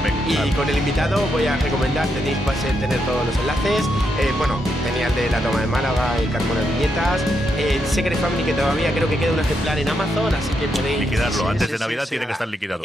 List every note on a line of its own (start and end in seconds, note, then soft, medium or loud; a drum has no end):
0.00 1.17 C#3 medium
0.00 1.17 G#3 medium
0.00 1.82 E4 medium
0.00 1.17 C#5 medium
0.00 0.30 A5 loud
0.07 0.29 D1 loud
0.07 0.29 D2 loud
0.07 0.29 A2 loud
0.07 0.30 D3 loud
0.07 kick loud
0.07 crash medium
0.30 0.51 C#1 medium
0.30 0.48 C#2 medium
0.30 0.48 G#2 medium
0.30 0.71 G#5 loud
0.30 snare loud
0.30 crash medium
0.51 0.72 G#1 loud
0.51 0.72 G#2 medium
0.51 0.73 D#3 loud
0.51 0.73 G#3 loud
0.51 kick loud
0.51 crash medium
0.73 0.94 C#1 loud
0.73 0.94 C#2 loud
0.73 0.94 G#2 loud
0.73 0.95 C#3 loud
0.73 0.98 F#5 loud
0.73 kick loud
0.73 crash medium
0.95 1.16 C#1 medium
0.95 1.13 C#2 medium
0.95 1.13 G#2 medium
0.95 kick medium
0.95 crash medium
1.00 1.05 C#5 medium
1.06 1.39 D#5 medium
1.16 1.58 E1 medium
1.16 1.60 E2 medium
1.16 1.61 B2 medium
1.16 1.61 E3 loud
1.16 1.61 B3 medium
1.16 1.61 E5 medium
1.16 snare loud
1.16 crash medium
1.39 1.62 E5 medium
1.39 crash medium
1.61 1.81 D1 medium
1.61 1.83 D2 loud
1.61 1.84 A2 loud
1.61 1.83 C#3 medium
1.61 1.84 D3 loud
1.61 1.83 G#3 medium
1.61 1.83 C#5 medium
1.61 2.02 F#5 medium
1.61 kick loud
1.61 crash medium
1.82 2.44 G1 loud
1.82 2.48 G2 medium
1.82 2.48 D3 medium
1.82 2.48 G3 medium
1.82 2.49 G3 loud
1.82 2.48 G4 medium
1.82 2.48 D5 medium
1.82 kick loud
1.82 crash medium
2.04 snare loud
2.04 crash medium
2.25 3.33 G#5 medium
2.25 crash medium
2.47 2.68 C#1 loud
2.47 2.69 C#2 medium
2.47 2.69 G#2 loud
2.47 2.92 C#3 medium
2.47 2.70 C#3 loud
2.47 2.92 G#3 medium
2.47 4.65 E4 medium
2.47 2.92 C#5 medium
2.47 kick loud
2.47 crash medium
2.69 2.90 C#1 medium
2.69 2.88 C#2 medium
2.69 2.88 G#2 medium
2.69 kick loud
2.69 crash medium
2.91 3.33 E1 loud
2.91 3.35 E2 medium
2.91 3.36 B2 medium
2.91 3.36 E3 medium
2.91 3.36 E3 loud
2.91 3.36 B4 medium
2.91 snare loud
2.91 crash medium
3.13 crash medium
3.35 3.56 C#1 loud
3.35 3.57 C#2 loud
3.35 3.57 G#2 loud
3.35 4.65 C#3 medium
3.35 3.58 C#3 loud
3.35 4.65 G#3 medium
3.35 4.65 C#5 medium
3.35 3.67 C6 loud
3.35 kick loud
3.35 crash medium
3.56 3.77 D1 loud
3.56 3.79 D2 medium
3.56 3.79 A2 loud
3.56 3.80 D3 loud
3.56 kick loud
3.56 crash medium
3.70 4.03 C#6 loud
3.78 3.99 C#1 medium
3.78 3.97 C#2 medium
3.78 3.97 G#2 medium
3.78 snare loud
3.78 crash medium
4.00 4.21 G#1 medium
4.00 4.22 G#2 loud
4.00 4.23 D#3 loud
4.00 4.23 G#3 loud
4.00 kick loud
4.00 crash medium
4.04 4.25 C6 medium
4.22 4.43 C#1 loud
4.22 4.44 C#2 medium
4.22 4.44 G#2 loud
4.22 4.45 C#3 loud
4.22 kick loud
4.22 crash medium
4.26 4.55 C#6 loud
4.44 4.65 C#1 medium
4.44 4.62 C#2 medium
4.44 4.63 G#2 medium
4.44 kick medium
4.44 crash medium
4.58 4.90 B5 medium
4.65 5.07 E1 medium
4.65 5.09 E2 medium
4.65 5.10 B2 loud
4.65 5.10 B2 medium
4.65 5.10 E3 loud
4.65 5.10 E3 medium
4.65 8.54 E4 medium
4.65 5.10 B4 medium
4.65 snare loud
4.65 crash medium
4.87 5.50 G#5 medium
4.87 crash medium
5.09 5.30 C#1 loud
5.09 5.31 C#2 loud
5.09 5.31 G#2 loud
5.09 6.39 C#3 medium
5.09 5.32 C#3 loud
5.09 6.39 G#3 medium
5.09 6.39 C#5 medium
5.09 kick loud
5.09 crash medium
5.31 5.52 D1 loud
5.31 5.53 D2 loud
5.31 5.53 A2 loud
5.31 5.54 D3 loud
5.31 kick loud
5.31 crash medium
5.53 5.74 C#1 medium
5.53 5.71 C#2 medium
5.53 5.71 G#2 medium
5.53 snare loud
5.53 crash medium
5.75 5.95 G#1 medium
5.75 5.96 G#2 loud
5.75 5.97 D#3 loud
5.75 5.97 G#3 loud
5.75 5.98 F#5 medium
5.75 kick loud
5.75 crash medium
5.96 6.17 C#1 loud
5.96 6.18 C#2 loud
5.96 6.18 G#2 loud
5.96 6.19 C#3 loud
5.96 6.58 E5 loud
5.96 kick loud
5.96 crash medium
6.18 6.39 C#1 medium
6.18 6.40 C#2 medium
6.18 6.36 G#2 medium
6.18 kick loud
6.18 crash medium
6.40 6.81 E1 loud
6.40 6.83 E2 loud
6.40 6.84 B2 medium
6.40 6.83 B2 loud
6.40 6.84 E3 loud
6.40 6.84 E3 medium
6.40 6.84 B4 medium
6.40 snare loud
6.40 crash medium
6.58 6.87 D#5 loud
6.58 crash medium
6.83 7.04 C#1 loud
6.83 7.05 C#2 loud
6.83 7.06 G#2 loud
6.83 8.13 C#3 medium
6.83 7.06 C#3 loud
6.83 8.13 G#3 medium
6.83 8.13 C#5 medium
6.83 7.06 G#5 loud
6.83 kick loud
6.83 crash medium
7.05 7.25 D1 loud
7.05 7.27 D2 medium
7.05 7.27 A2 medium
7.05 7.27 D3 loud
7.05 8.97 C#5 medium
7.05 kick loud
7.05 crash medium
7.27 7.48 C#1 medium
7.27 7.45 C#2 medium
7.27 7.45 G#2 medium
7.27 snare loud
7.27 crash medium
7.48 7.69 G#1 loud
7.48 7.70 G#2 loud
7.48 7.71 D#3 loud
7.48 7.71 G#3 loud
7.48 kick loud
7.48 crash medium
7.70 7.91 C#1 loud
7.70 7.91 C#2 loud
7.70 7.91 G#2 loud
7.70 7.92 C#3 loud
7.70 kick loud
7.70 crash medium
7.92 8.12 C#1 medium
7.92 8.10 C#2 medium
7.92 8.10 G#2 medium
7.92 kick loud
7.92 crash medium
8.14 8.55 E1 loud
8.14 8.57 E2 medium
8.14 8.57 B2 medium
8.14 8.58 B2 medium
8.14 8.57 E3 loud
8.14 8.58 E3 medium
8.14 8.58 B4 medium
8.14 snare loud
8.14 crash medium
8.36 crash medium
8.57 8.78 D1 loud
8.57 8.78 D2 loud
8.57 8.79 A2 loud
8.57 8.79 C#3 medium
8.57 8.79 D3 loud
8.57 8.79 G#3 medium
8.57 8.79 E4 medium
8.57 8.79 C#5 medium
8.57 snare medium
8.69 snare medium
8.79 9.40 G1 loud
8.79 9.43 G2 medium
8.79 9.44 D3 medium
8.79 9.43 D3 medium
8.79 9.44 G3 medium
8.79 9.44 G3 loud
8.79 9.43 G4 medium
8.79 9.44 D5 medium
8.79 high tom medium
8.89 high tom medium
9.01 mid tom medium
9.12 mid tom medium
9.23 floor tom loud
9.33 floor tom medium
9.43 9.64 C#1 loud
9.43 9.65 C#2 loud
9.43 9.65 G#2 loud
9.43 9.66 C#3 loud
9.43 11.67 E3 medium
9.43 9.87 C#4 medium
9.43 9.87 G#4 medium
9.43 11.67 E5 medium
9.43 kick loud
9.43 crash loud
9.43 crash medium
9.66 9.86 C#1 medium
9.66 9.83 C#2 medium
9.66 9.83 G#2 medium
9.87 10.28 A1 loud
9.87 10.30 A2 medium
9.87 10.31 E3 loud
9.87 10.30 A3 medium
9.87 10.31 A3 loud
9.87 10.30 A4 medium
9.87 snare loud
9.87 crash medium
10.30 10.51 C#1 medium
10.30 10.52 C#2 loud
10.30 10.52 G#2 loud
10.30 10.53 C#3 loud
10.30 11.59 C#4 medium
10.30 11.60 G#4 medium
10.30 kick loud
10.30 crash medium
10.52 10.73 E1 medium
10.52 10.74 E2 loud
10.52 10.74 B2 loud
10.52 10.74 E3 loud
10.52 kick loud
10.74 10.95 F#1 loud
10.74 10.95 F#2 loud
10.74 10.96 C#3 loud
10.74 10.96 F#3 loud
10.74 snare loud
10.74 crash medium
10.96 11.16 C#1 medium
10.96 11.13 C#2 medium
10.96 11.14 G#2 medium
11.17 11.37 C#1 loud
11.17 11.38 C#2 loud
11.17 11.38 G#2 loud
11.17 11.39 C#3 loud
11.17 kick loud
11.17 crash medium
11.39 11.59 C#1 medium
11.39 11.56 C#2 medium
11.39 11.57 G#2 medium
11.60 11.67 A1 loud
11.60 11.67 A2 loud
11.60 11.67 E3 loud
11.60 11.67 A3 medium
11.60 11.67 A3 loud
11.60 11.67 A4 medium
11.60 snare loud
11.60 crash medium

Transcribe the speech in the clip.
Venga. Y hazlo. con el invitado voy a recomendar, tenéis, vais a tener todos los enlaces. Eh, bueno, tenía el de la toma de Málaga en Carmona en Viñetas. En Secret Family, que todavía creo que queda un ejemplar en Amazon, así que podéis. Liquidarlo. Antes de Navidad tiene que estar liquidado.